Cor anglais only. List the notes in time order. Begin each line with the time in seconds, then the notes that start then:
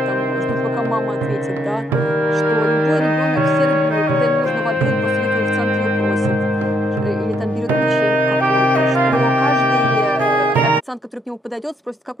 Already playing: C4
1.90 A#3
3.00 D#4
3.36 C#4
3.90 D#4
4.07 C#4
4.46 C4
7.69 D#4
8.41 G4
8.77 D#4
8.95 F4
9.13 G4
10.20 G#4
10.55 A#4